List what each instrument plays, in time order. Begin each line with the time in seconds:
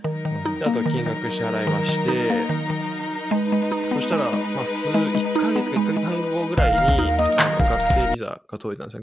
0.04 synth pluck D#3, string section F#3 D#4 A#4
0.25 synth pluck D#3
0.46 synth pluck D#4
0.66 synth pluck A#3
0.86 synth pluck D#3
1.06 synth pluck D#3
1.67 synth pluck D#3
1.89 synth pluck D#3
2.08 synth pluck D#4
2.30 synth pluck A#3
2.49 synth pluck D#3
2.70 synth pluck D#3
3.31 string section G#3 B4, synth pluck G#3
3.52 synth pluck G#3
3.72 synth pluck D#4
3.91 synth pluck B3
4.12 synth pluck G#3
4.33 synth pluck G#3
4.94 synth pluck G#3
5.15 synth pluck G#3
5.35 synth pluck D#4
5.56 synth pluck B3
5.76 synth pluck G#3
5.96 synth pluck G#3
6.57 808-style bass D#1, synth pluck D#3, string section F#3 D#4 A#4, soft synth lead F5, kick, closed hi-hat
6.78 synth pluck D#3, closed hi-hat
6.88 808-style bass D#2, kick
6.98 synth pluck D#4, closed hi-hat
7.19 synth pluck A#3, soft synth lead D#5, closed hi-hat
7.26 closed hi-hat
7.32 closed hi-hat
7.39 synth pluck D#3, clap, closed hi-hat
7.59 808-style bass D1, synth pluck D#3, soft synth lead F5, kick, closed hi-hat
7.66 closed hi-hat
7.73 closed hi-hat
7.80 closed hi-hat
7.87 closed hi-hat
7.90 808-style bass D#1, kick, closed hi-hat
7.94 closed hi-hat
8.01 closed hi-hat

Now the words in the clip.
Mhm. で、あと金額支払いまして、そしたら、まあ、数、1ヶ月か1ヶ月半後ぐらいに、あの、学生ビザが届いたんですね。